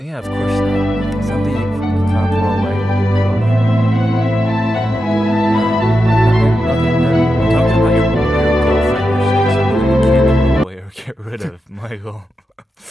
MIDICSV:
0, 0, Header, 1, 6, 480
1, 0, Start_track
1, 0, Key_signature, 1, "major"
1, 0, Tempo, 534283
1, 195, Time_signature, 6, 3, 24, 8
1, 3554, Tempo, 527704
1, 9629, End_track
2, 0, Start_track
2, 0, Title_t, "Violin section"
2, 0, Program_c, 0, 48
2, 186, Note_on_c, 0, 74, 49
2, 639, Note_off_c, 0, 74, 0
2, 667, Note_on_c, 0, 76, 47
2, 914, Note_off_c, 0, 76, 0
2, 914, Note_on_c, 0, 74, 45
2, 986, Note_off_c, 0, 74, 0
2, 1152, Note_on_c, 0, 79, 48
2, 1224, Note_off_c, 0, 79, 0
2, 1393, Note_on_c, 0, 76, 51
2, 1465, Note_off_c, 0, 76, 0
2, 1634, Note_on_c, 0, 78, 43
2, 1706, Note_off_c, 0, 78, 0
2, 1869, Note_on_c, 0, 79, 51
2, 2106, Note_off_c, 0, 79, 0
2, 2108, Note_on_c, 0, 81, 58
2, 2342, Note_on_c, 0, 79, 50
2, 2350, Note_off_c, 0, 81, 0
2, 2576, Note_off_c, 0, 79, 0
2, 2587, Note_on_c, 0, 79, 55
2, 2659, Note_off_c, 0, 79, 0
2, 2836, Note_on_c, 0, 83, 52
2, 2908, Note_off_c, 0, 83, 0
2, 3078, Note_on_c, 0, 76, 57
2, 3547, Note_off_c, 0, 76, 0
2, 3552, Note_on_c, 0, 78, 59
2, 3795, Note_off_c, 0, 78, 0
2, 3802, Note_on_c, 0, 76, 58
2, 4039, Note_off_c, 0, 76, 0
2, 4040, Note_on_c, 0, 81, 68
2, 4278, Note_off_c, 0, 81, 0
2, 4280, Note_on_c, 0, 78, 60
2, 4353, Note_off_c, 0, 78, 0
2, 4515, Note_on_c, 0, 80, 57
2, 4753, Note_off_c, 0, 80, 0
2, 4756, Note_on_c, 0, 81, 68
2, 4999, Note_off_c, 0, 81, 0
2, 5002, Note_on_c, 0, 83, 65
2, 5236, Note_on_c, 0, 81, 64
2, 5242, Note_off_c, 0, 83, 0
2, 5309, Note_off_c, 0, 81, 0
2, 5476, Note_on_c, 0, 81, 75
2, 5712, Note_off_c, 0, 81, 0
2, 5719, Note_on_c, 0, 84, 64
2, 5791, Note_off_c, 0, 84, 0
2, 5962, Note_on_c, 0, 76, 71
2, 6427, Note_off_c, 0, 76, 0
2, 6445, Note_on_c, 0, 78, 71
2, 6518, Note_off_c, 0, 78, 0
2, 6687, Note_on_c, 0, 76, 69
2, 6914, Note_off_c, 0, 76, 0
2, 6925, Note_on_c, 0, 81, 77
2, 6998, Note_off_c, 0, 81, 0
2, 7157, Note_on_c, 0, 76, 75
2, 7386, Note_off_c, 0, 76, 0
2, 7402, Note_on_c, 0, 74, 76
2, 7861, Note_off_c, 0, 74, 0
2, 7869, Note_on_c, 0, 76, 68
2, 8105, Note_off_c, 0, 76, 0
2, 8107, Note_on_c, 0, 74, 65
2, 8179, Note_off_c, 0, 74, 0
2, 8339, Note_on_c, 0, 79, 79
2, 8575, Note_off_c, 0, 79, 0
2, 8582, Note_on_c, 0, 76, 70
2, 8818, Note_on_c, 0, 72, 75
2, 8822, Note_off_c, 0, 76, 0
2, 9295, Note_off_c, 0, 72, 0
2, 9305, Note_on_c, 0, 76, 69
2, 9551, Note_off_c, 0, 76, 0
2, 9556, Note_on_c, 0, 74, 61
2, 9629, Note_off_c, 0, 74, 0
2, 9629, End_track
3, 0, Start_track
3, 0, Title_t, "Violin section"
3, 0, Program_c, 1, 48
3, 197, Note_on_c, 1, 67, 33
3, 198, Note_on_c, 1, 71, 36
3, 884, Note_off_c, 1, 67, 0
3, 905, Note_off_c, 1, 71, 0
3, 916, Note_on_c, 1, 71, 36
3, 1636, Note_off_c, 1, 71, 0
3, 1641, Note_on_c, 1, 69, 36
3, 2341, Note_off_c, 1, 69, 0
3, 2356, Note_on_c, 1, 74, 39
3, 2357, Note_on_c, 1, 71, 39
3, 3069, Note_on_c, 1, 72, 40
3, 3070, Note_on_c, 1, 64, 44
3, 3075, Note_off_c, 1, 71, 0
3, 3075, Note_off_c, 1, 74, 0
3, 3779, Note_off_c, 1, 72, 0
3, 3797, Note_on_c, 1, 76, 44
3, 5203, Note_off_c, 1, 64, 0
3, 5237, Note_on_c, 1, 64, 49
3, 5952, Note_off_c, 1, 76, 0
3, 5963, Note_on_c, 1, 76, 46
3, 6643, Note_off_c, 1, 64, 0
3, 6662, Note_off_c, 1, 76, 0
3, 6672, Note_on_c, 1, 72, 52
3, 6676, Note_on_c, 1, 69, 54
3, 7381, Note_off_c, 1, 69, 0
3, 7387, Note_off_c, 1, 72, 0
3, 7392, Note_on_c, 1, 69, 54
3, 7396, Note_on_c, 1, 74, 53
3, 8090, Note_off_c, 1, 69, 0
3, 8092, Note_off_c, 1, 74, 0
3, 8101, Note_on_c, 1, 71, 55
3, 8105, Note_on_c, 1, 67, 52
3, 8808, Note_off_c, 1, 67, 0
3, 8821, Note_off_c, 1, 71, 0
3, 8829, Note_on_c, 1, 72, 57
3, 8832, Note_on_c, 1, 69, 56
3, 9541, Note_off_c, 1, 72, 0
3, 9556, Note_on_c, 1, 72, 53
3, 9557, Note_off_c, 1, 69, 0
3, 9563, Note_on_c, 1, 66, 46
3, 9629, Note_off_c, 1, 66, 0
3, 9629, Note_off_c, 1, 72, 0
3, 9629, End_track
4, 0, Start_track
4, 0, Title_t, "Viola section"
4, 0, Program_c, 2, 48
4, 188, Note_on_c, 2, 59, 37
4, 189, Note_on_c, 2, 62, 34
4, 879, Note_off_c, 2, 59, 0
4, 880, Note_off_c, 2, 62, 0
4, 914, Note_on_c, 2, 57, 39
4, 915, Note_on_c, 2, 62, 38
4, 2322, Note_off_c, 2, 62, 0
4, 2350, Note_off_c, 2, 57, 0
4, 2350, Note_on_c, 2, 55, 37
4, 2353, Note_on_c, 2, 59, 37
4, 3071, Note_on_c, 2, 60, 37
4, 3072, Note_off_c, 2, 55, 0
4, 3780, Note_off_c, 2, 60, 0
4, 3794, Note_on_c, 2, 60, 38
4, 3796, Note_off_c, 2, 59, 0
4, 4502, Note_off_c, 2, 60, 0
4, 4517, Note_on_c, 2, 64, 46
4, 4520, Note_on_c, 2, 59, 45
4, 5227, Note_off_c, 2, 64, 0
4, 5242, Note_on_c, 2, 66, 44
4, 5243, Note_off_c, 2, 59, 0
4, 5243, Note_on_c, 2, 57, 50
4, 5958, Note_off_c, 2, 57, 0
4, 5958, Note_off_c, 2, 66, 0
4, 5958, Note_on_c, 2, 59, 50
4, 5958, Note_on_c, 2, 64, 53
4, 6660, Note_off_c, 2, 59, 0
4, 6660, Note_off_c, 2, 64, 0
4, 6672, Note_on_c, 2, 60, 52
4, 6675, Note_on_c, 2, 64, 50
4, 7374, Note_off_c, 2, 64, 0
4, 7383, Note_on_c, 2, 59, 63
4, 7383, Note_on_c, 2, 66, 56
4, 7387, Note_off_c, 2, 60, 0
4, 8085, Note_off_c, 2, 66, 0
4, 8099, Note_on_c, 2, 67, 54
4, 8790, Note_off_c, 2, 59, 0
4, 8820, Note_off_c, 2, 67, 0
4, 8824, Note_on_c, 2, 64, 58
4, 8825, Note_on_c, 2, 57, 60
4, 9539, Note_off_c, 2, 57, 0
4, 9553, Note_off_c, 2, 64, 0
4, 9556, Note_on_c, 2, 57, 44
4, 9557, Note_on_c, 2, 62, 47
4, 9629, Note_off_c, 2, 57, 0
4, 9629, Note_off_c, 2, 62, 0
4, 9629, End_track
5, 0, Start_track
5, 0, Title_t, "Cello section"
5, 0, Program_c, 3, 48
5, 196, Note_on_c, 3, 43, 42
5, 1601, Note_off_c, 3, 43, 0
5, 1633, Note_on_c, 3, 42, 40
5, 2336, Note_off_c, 3, 42, 0
5, 2354, Note_on_c, 3, 43, 39
5, 3074, Note_off_c, 3, 43, 0
5, 3078, Note_on_c, 3, 45, 44
5, 4491, Note_off_c, 3, 45, 0
5, 4518, Note_on_c, 3, 44, 46
5, 5227, Note_off_c, 3, 44, 0
5, 5240, Note_on_c, 3, 45, 42
5, 5954, Note_on_c, 3, 40, 56
5, 5957, Note_off_c, 3, 45, 0
5, 6657, Note_off_c, 3, 40, 0
5, 6669, Note_on_c, 3, 45, 53
5, 7385, Note_off_c, 3, 45, 0
5, 7390, Note_on_c, 3, 50, 52
5, 8103, Note_off_c, 3, 50, 0
5, 8104, Note_on_c, 3, 43, 54
5, 8808, Note_off_c, 3, 43, 0
5, 8824, Note_on_c, 3, 48, 54
5, 9538, Note_off_c, 3, 48, 0
5, 9549, Note_on_c, 3, 50, 46
5, 9629, Note_off_c, 3, 50, 0
5, 9629, End_track
6, 0, Start_track
6, 0, Title_t, "Double bass section"
6, 0, Program_c, 4, 48
6, 194, Note_on_c, 4, 31, 44
6, 1600, Note_off_c, 4, 31, 0
6, 1636, Note_on_c, 4, 30, 44
6, 2338, Note_off_c, 4, 30, 0
6, 2350, Note_on_c, 4, 31, 46
6, 3070, Note_on_c, 4, 33, 47
6, 3072, Note_off_c, 4, 31, 0
6, 4487, Note_off_c, 4, 33, 0
6, 4515, Note_on_c, 4, 32, 48
6, 5226, Note_off_c, 4, 32, 0
6, 5239, Note_on_c, 4, 33, 55
6, 5954, Note_on_c, 4, 28, 61
6, 5956, Note_off_c, 4, 33, 0
6, 6657, Note_off_c, 4, 28, 0
6, 6670, Note_on_c, 4, 33, 61
6, 7386, Note_off_c, 4, 33, 0
6, 7388, Note_on_c, 4, 38, 62
6, 8102, Note_off_c, 4, 38, 0
6, 8102, Note_on_c, 4, 31, 64
6, 8807, Note_off_c, 4, 31, 0
6, 8821, Note_on_c, 4, 36, 61
6, 9537, Note_off_c, 4, 36, 0
6, 9556, Note_on_c, 4, 38, 56
6, 9629, Note_off_c, 4, 38, 0
6, 9629, End_track
0, 0, End_of_file